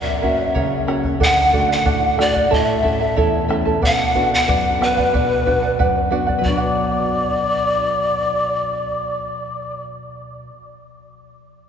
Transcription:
Already playing: F#2 A#4 C#5 E5 F#5
0.21 A#3 C#4 F#4 A#4 C#5 F#5, bombo low
0.37 C#5 F#5
0.54 C#3 A#4 C#5 F#5, bombo low
0.87 A#3 C#4 F#4 A#4 C#5 F#5, bombo rim
1.03 C#5 F#5, bombo low
1.20 D3 A4 D5 F#5, bombo low
1.52 A3 D4 F#4 A4 D5 F#5, bombo low
1.68 D5 F#5
1.85 A2 A4 D5 F#5, bombo low
2.18 A3 D4 F#4 A4 D5 F#5, bombo rim
2.35 D5 F#5, bombo low
2.50 A2 E4 A4 C#5 D#5 E5 A5, bombo low
2.66 E5
2.83 A3 C#4 E4 A4 E5 A5, bombo low
3.01 E4 A4 A5
3.16 E2 E4 A4 C#5 E5 A5, bombo low
3.49 A3 C#4 E4 A4 E5 A5, bombo rim
3.65 E4 A4 A5, bombo low
3.82 B2 B4 D5 F#5, bombo low
4.15 B3 D4 F#4 B4 D5 F#5, bombo low
4.32 D5 F#5
4.48 F#2 B4 D5 F#5, bombo low
4.80 B3 D4 F#4 B4 D5 F#5, bombo rim
4.97 D5 F#5, bombo low
5.13 B2 B4 D5 F#5, bombo low
5.46 B3 D4 F#4 B4 D5 F#5, bombo low
5.62 D5 F#5
5.79 F#2 B4 D5 F#5, bombo low
6.11 B3 D4 F#4 B4 D5 F#5
6.27 D5 F#5, bombo low
6.38 B2 F#3 B4
6.44 B3 D5 D6, bombo low
6.49 D4 F#4 D5
6.57 F#5

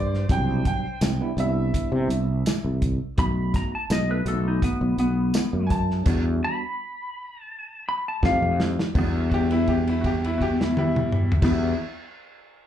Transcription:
Already playing: G2 C5 D5
0.14 snare
0.29 C2 B2 F#3 G3 D4 G5, kick, closed hi-hat
0.65 G5, kick, closed hi-hat
1.01 C2, snare, closed hi-hat, tambourine
1.21 G3 B3 D4 E4
1.37 C2 G3 B3 D4 E4 E5, closed hi-hat
1.74 kick, closed hi-hat
1.92 C3
2.08 C2, closed hi-hat
2.46 snare, closed hi-hat, tambourine
2.64 C2
2.82 kick, closed hi-hat
3.17 B1 A3 B3 D#4 F#4 B5, kick, closed hi-hat
3.54 A#5, kick, snare, closed hi-hat
3.75 A5
3.90 B1 D#5, snare, closed hi-hat, tambourine
4.08 A3 B3 D#4 A4 B4
4.25 B1 A3 B3 D#4 F#4 A4, closed hi-hat
4.48 D#4
4.62 B3, kick, closed hi-hat
4.81 B1
4.98 B1 B3, closed hi-hat
5.34 snare, closed hi-hat, tambourine
5.53 F#2
5.67 G#5, kick, closed hi-hat
5.71 A5
5.91 snare
6.05 E2 G3 B3 D4 F#4, kick, closed hi-hat, crash
6.44 B5
7.40 A5
7.89 B5
8.08 A5
8.23 F2 A3 C4 D#4 F4 G4 F5, kick, snare, high tom
8.42 F2, mid tom
8.60 snare
8.79 snare
8.92 E2 G3 B3 D4, kick, crash
8.97 B3 F#4
9.29 F#4, kick, crash
9.34 G4
9.51 E4, crash
9.67 G4, kick, crash
9.87 E4, crash
10.01 F#4, kick, crash
10.06 G4
10.24 E4, crash
10.38 F#4, kick, crash
10.42 G4
10.61 E4, snare
10.77 G3 E4, high tom
10.96 mid tom
11.12 mid tom
11.32 floor tom
11.40 E2 G3 B3 D4, kick, snare, crash
11.44 B3 E4 F#4

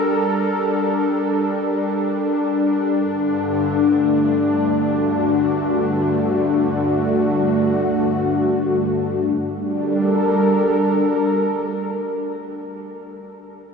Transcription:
Already playing: G3 D4 A4 A#4
3.02 G2
3.08 D3
3.55 A3
4.82 F#4
9.34 G3
9.44 D4
9.57 A4
9.68 A#4

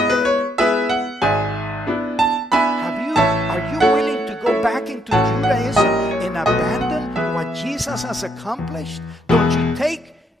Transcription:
Already playing: G#3 B3 E4
0.10 B4
0.25 C#5
0.58 G#3 B3 E4 G#4 B4 E5
0.89 F#5
1.22 G#1 G#2 D5 E5 G#5
1.87 B3 D4 E4
2.19 A5
2.52 B3 D4 E4 E5 G#5 B5
3.16 A1 A2 C#5 E5 A5
3.80 A3 C#4 E4 A4 C#5 F#5
4.46 A3 C#4 E4 A4 C#5 E5
5.11 A1 A2 A3 C#4 F#4 C#5 F#5 A5
5.43 F#5
5.76 A#1 A#2 G3 C#4 E4 G4 A#4 D#5
6.11 C#5
6.46 B1 B2 A3 B3 F#4 A4 B4 D#5
6.81 F#5
7.16 E3 B3 E4 G#4 B4 E5
7.88 B2
8.59 E2
9.29 E2 B2 G#3 B3 E4 G#4

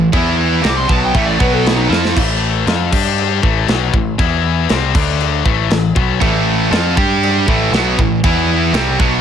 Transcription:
Already playing: A1
0.12 E2 E3 B3 E4, kick, china
0.63 C2 C3 G3 C4, snare, china
0.67 D6
0.77 C6
0.89 B1 B2 F#3 B3 A5, kick
1.03 G5
1.15 A1 A2 E3 A3 E5, kick, china
1.26 D5
1.39 B1 B2 F#3 B3 B4, kick
1.53 A4
1.66 E4, snare, china
1.77 D#4
1.89 F2 F3 C4 E4 F4, snare
2.05 snare
2.15 A1 A2 E3 A3, kick, crash, china
2.67 F2 F3 C4 F4, snare, china
2.92 G2 G3 D4 G4, kick, crash
3.18 china
3.42 A1 A2 E3 A3, kick
3.67 B1 B2 F#3 B3, snare, china
3.93 A1 A2 E3, kick
4.18 E2 E3 B3 E4, kick, china
4.69 C2 C3 G3 C4, snare, china
4.94 D2 D3 A3 D4, kick, crash
5.21 china
5.45 A1 A2 E3 A3, kick
5.70 A1 A2 E3, snare, china
5.95 B1 B2 F#3 B3, kick
6.21 A1 A2 E3 A3, kick, china
6.70 F2 F3 C4 F4, snare, china
6.96 G2 G3 D4 G4, kick
7.23 china
7.48 A1 A2 E3 A3, kick
7.72 B1 B2 F#3 B3, snare, china
7.98 A1 A2 E3, kick
8.24 E2 E3 B3 E4, kick, china
8.73 C2 C3 G3 C4, snare, china
8.99 B1 B2 F#3 B3, kick

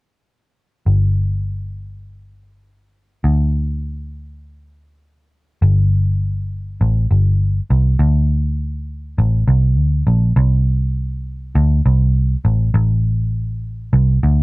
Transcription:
0.86 G1
3.24 D2
5.62 G1
6.81 A1
7.11 G1
7.70 C2
7.99 D2
9.18 A1
9.48 C2
9.77 D2
10.07 A#1
10.36 C2
11.55 D2
11.86 C2
12.45 A1
12.74 A1
13.93 C2
14.23 D2

